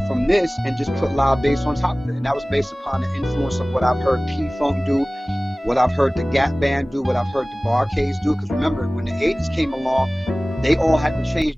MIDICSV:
0, 0, Header, 1, 4, 480
1, 0, Start_track
1, 0, Tempo, 587602
1, 1193, Time_signature, 4, 2, 24, 8
1, 9328, End_track
2, 0, Start_track
2, 0, Title_t, "Soprano saxophone"
2, 0, Program_c, 0, 64
2, 0, Note_on_c, 0, 76, 102
2, 232, Note_off_c, 0, 76, 0
2, 237, Note_on_c, 0, 78, 110
2, 458, Note_off_c, 0, 78, 0
2, 475, Note_on_c, 0, 78, 106
2, 711, Note_on_c, 0, 79, 104
2, 723, Note_off_c, 0, 78, 0
2, 952, Note_off_c, 0, 79, 0
2, 961, Note_on_c, 0, 78, 103
2, 1666, Note_off_c, 0, 78, 0
2, 1916, Note_on_c, 0, 76, 99
2, 2151, Note_on_c, 0, 73, 93
2, 2163, Note_off_c, 0, 76, 0
2, 2392, Note_off_c, 0, 73, 0
2, 2397, Note_on_c, 0, 73, 90
2, 2618, Note_off_c, 0, 73, 0
2, 2640, Note_on_c, 0, 71, 94
2, 3084, Note_off_c, 0, 71, 0
2, 3116, Note_on_c, 0, 78, 107
2, 3597, Note_on_c, 0, 76, 99
2, 3609, Note_off_c, 0, 78, 0
2, 4078, Note_on_c, 0, 78, 105
2, 4090, Note_off_c, 0, 76, 0
2, 4316, Note_off_c, 0, 78, 0
2, 4320, Note_on_c, 0, 78, 104
2, 4559, Note_on_c, 0, 76, 95
2, 4571, Note_off_c, 0, 78, 0
2, 4796, Note_off_c, 0, 76, 0
2, 4809, Note_on_c, 0, 76, 90
2, 5510, Note_off_c, 0, 76, 0
2, 5760, Note_on_c, 0, 80, 113
2, 5980, Note_off_c, 0, 80, 0
2, 5992, Note_on_c, 0, 80, 109
2, 6478, Note_on_c, 0, 78, 90
2, 6491, Note_off_c, 0, 80, 0
2, 6845, Note_off_c, 0, 78, 0
2, 7439, Note_on_c, 0, 76, 109
2, 7864, Note_on_c, 0, 73, 73
2, 7876, Note_off_c, 0, 76, 0
2, 7923, Note_on_c, 0, 74, 106
2, 7935, Note_off_c, 0, 73, 0
2, 8410, Note_on_c, 0, 76, 101
2, 8423, Note_off_c, 0, 74, 0
2, 9328, Note_off_c, 0, 76, 0
2, 9328, End_track
3, 0, Start_track
3, 0, Title_t, "Grand piano"
3, 0, Program_c, 1, 0
3, 0, Control_c, 1, 64, 127
3, 0, Note_on_c, 1, 58, 64
3, 0, Note_on_c, 1, 62, 64
3, 0, Note_on_c, 1, 64, 60
3, 0, Note_on_c, 1, 66, 60
3, 0, Note_on_c, 1, 73, 74
3, 681, Note_off_c, 1, 58, 0
3, 683, Note_off_c, 1, 62, 0
3, 686, Note_off_c, 1, 64, 0
3, 688, Note_off_c, 1, 66, 0
3, 691, Note_off_c, 1, 73, 0
3, 706, Note_on_c, 1, 58, 68
3, 710, Note_on_c, 1, 64, 60
3, 711, Note_on_c, 1, 66, 62
3, 715, Note_on_c, 1, 67, 62
3, 719, Note_on_c, 1, 71, 60
3, 722, Control_c, 1, 64, 0
3, 772, Note_on_c, 1, 73, 77
3, 773, Note_off_c, 1, 71, 0
3, 849, Control_c, 1, 64, 127
3, 1182, Note_off_c, 1, 64, 0
3, 1185, Note_on_c, 1, 59, 62
3, 1189, Note_off_c, 1, 58, 0
3, 1191, Note_off_c, 1, 73, 0
3, 1191, Note_on_c, 1, 62, 59
3, 1192, Note_off_c, 1, 66, 0
3, 1194, Note_off_c, 1, 67, 0
3, 1194, Note_on_c, 1, 64, 58
3, 1201, Note_on_c, 1, 69, 58
3, 1202, Control_c, 1, 64, 0
3, 1204, Note_on_c, 1, 73, 74
3, 1347, Control_c, 1, 64, 127
3, 2600, Note_off_c, 1, 59, 0
3, 2603, Note_off_c, 1, 62, 0
3, 2605, Note_off_c, 1, 64, 0
3, 2609, Note_off_c, 1, 69, 0
3, 2610, Note_off_c, 1, 73, 0
3, 2628, Note_on_c, 1, 63, 61
3, 2629, Note_on_c, 1, 57, 68
3, 2631, Note_on_c, 1, 66, 62
3, 2635, Note_on_c, 1, 67, 62
3, 2640, Note_on_c, 1, 71, 71
3, 2645, Control_c, 1, 64, 0
3, 2810, Control_c, 1, 64, 127
3, 3107, Note_on_c, 1, 55, 61
3, 3109, Note_off_c, 1, 66, 0
3, 3111, Note_off_c, 1, 57, 0
3, 3111, Note_off_c, 1, 63, 0
3, 3113, Note_on_c, 1, 62, 61
3, 3114, Note_off_c, 1, 67, 0
3, 3115, Note_off_c, 1, 71, 0
3, 3118, Note_on_c, 1, 64, 61
3, 3122, Control_c, 1, 64, 0
3, 3122, Note_on_c, 1, 66, 58
3, 3127, Note_on_c, 1, 71, 74
3, 3274, Control_c, 1, 64, 127
3, 4998, Note_off_c, 1, 55, 0
3, 5000, Note_off_c, 1, 62, 0
3, 5003, Note_off_c, 1, 64, 0
3, 5005, Note_off_c, 1, 66, 0
3, 5008, Note_off_c, 1, 71, 0
3, 5025, Note_on_c, 1, 56, 67
3, 5030, Note_on_c, 1, 62, 61
3, 5035, Note_on_c, 1, 64, 61
3, 5039, Note_on_c, 1, 66, 62
3, 5043, Note_on_c, 1, 71, 74
3, 5046, Control_c, 1, 64, 0
3, 5177, Control_c, 1, 64, 127
3, 6917, Note_off_c, 1, 56, 0
3, 6919, Note_off_c, 1, 62, 0
3, 6921, Note_off_c, 1, 64, 0
3, 6923, Note_off_c, 1, 66, 0
3, 6926, Note_off_c, 1, 71, 0
3, 6941, Note_on_c, 1, 58, 84
3, 6947, Note_on_c, 1, 62, 74
3, 6952, Note_on_c, 1, 64, 75
3, 6958, Note_on_c, 1, 66, 73
3, 6963, Note_on_c, 1, 74, 90
3, 6964, Control_c, 1, 64, 0
3, 7089, Control_c, 1, 64, 127
3, 8358, Note_off_c, 1, 58, 0
3, 8361, Note_off_c, 1, 62, 0
3, 8364, Note_off_c, 1, 64, 0
3, 8367, Note_off_c, 1, 66, 0
3, 8369, Note_off_c, 1, 74, 0
3, 8386, Note_on_c, 1, 58, 68
3, 8388, Note_on_c, 1, 64, 63
3, 8393, Note_on_c, 1, 66, 61
3, 8394, Note_on_c, 1, 67, 64
3, 8398, Note_on_c, 1, 73, 76
3, 8405, Control_c, 1, 64, 0
3, 8534, Control_c, 1, 64, 127
3, 8865, Note_off_c, 1, 64, 0
3, 8868, Note_on_c, 1, 59, 66
3, 8869, Note_off_c, 1, 58, 0
3, 8873, Note_off_c, 1, 66, 0
3, 8874, Note_off_c, 1, 67, 0
3, 8875, Note_off_c, 1, 73, 0
3, 8875, Note_on_c, 1, 61, 47
3, 8877, Note_on_c, 1, 64, 63
3, 8882, Control_c, 1, 64, 0
3, 8882, Note_on_c, 1, 69, 63
3, 8887, Note_on_c, 1, 73, 75
3, 8924, Note_on_c, 1, 62, 58
3, 8931, Note_off_c, 1, 61, 0
3, 9026, Control_c, 1, 64, 127
3, 9328, Note_off_c, 1, 59, 0
3, 9328, Note_off_c, 1, 62, 0
3, 9328, Note_off_c, 1, 64, 0
3, 9328, Note_off_c, 1, 69, 0
3, 9328, Note_off_c, 1, 73, 0
3, 9328, End_track
4, 0, Start_track
4, 0, Title_t, "Fingered electric bass"
4, 0, Program_c, 2, 33
4, 0, Note_on_c, 2, 43, 92
4, 186, Note_off_c, 2, 43, 0
4, 473, Note_on_c, 2, 46, 89
4, 668, Note_off_c, 2, 46, 0
4, 715, Note_on_c, 2, 42, 101
4, 909, Note_off_c, 2, 42, 0
4, 955, Note_on_c, 2, 36, 86
4, 1149, Note_off_c, 2, 36, 0
4, 1195, Note_on_c, 2, 35, 109
4, 1389, Note_off_c, 2, 35, 0
4, 1432, Note_on_c, 2, 35, 103
4, 1628, Note_off_c, 2, 35, 0
4, 1672, Note_on_c, 2, 47, 89
4, 1867, Note_off_c, 2, 47, 0
4, 2043, Note_on_c, 2, 43, 94
4, 2133, Note_off_c, 2, 43, 0
4, 2393, Note_on_c, 2, 42, 85
4, 2588, Note_off_c, 2, 42, 0
4, 2632, Note_on_c, 2, 35, 97
4, 2828, Note_off_c, 2, 35, 0
4, 2870, Note_on_c, 2, 41, 90
4, 3066, Note_off_c, 2, 41, 0
4, 3112, Note_on_c, 2, 40, 99
4, 3307, Note_off_c, 2, 40, 0
4, 3356, Note_on_c, 2, 40, 89
4, 3656, Note_off_c, 2, 40, 0
4, 3835, Note_on_c, 2, 42, 86
4, 4030, Note_off_c, 2, 42, 0
4, 4313, Note_on_c, 2, 43, 86
4, 4508, Note_off_c, 2, 43, 0
4, 4788, Note_on_c, 2, 41, 87
4, 4986, Note_off_c, 2, 41, 0
4, 5030, Note_on_c, 2, 40, 115
4, 5226, Note_off_c, 2, 40, 0
4, 5270, Note_on_c, 2, 40, 96
4, 5572, Note_off_c, 2, 40, 0
4, 5754, Note_on_c, 2, 42, 93
4, 5949, Note_off_c, 2, 42, 0
4, 6234, Note_on_c, 2, 44, 102
4, 6429, Note_off_c, 2, 44, 0
4, 6472, Note_on_c, 2, 42, 93
4, 6667, Note_off_c, 2, 42, 0
4, 6713, Note_on_c, 2, 43, 96
4, 6908, Note_off_c, 2, 43, 0
4, 6956, Note_on_c, 2, 42, 108
4, 7150, Note_off_c, 2, 42, 0
4, 7194, Note_on_c, 2, 42, 103
4, 7494, Note_off_c, 2, 42, 0
4, 7669, Note_on_c, 2, 40, 92
4, 7866, Note_off_c, 2, 40, 0
4, 8151, Note_on_c, 2, 42, 89
4, 8347, Note_off_c, 2, 42, 0
4, 8393, Note_on_c, 2, 42, 108
4, 8588, Note_off_c, 2, 42, 0
4, 8636, Note_on_c, 2, 36, 97
4, 8830, Note_off_c, 2, 36, 0
4, 8874, Note_on_c, 2, 35, 96
4, 9069, Note_off_c, 2, 35, 0
4, 9108, Note_on_c, 2, 35, 100
4, 9328, Note_off_c, 2, 35, 0
4, 9328, End_track
0, 0, End_of_file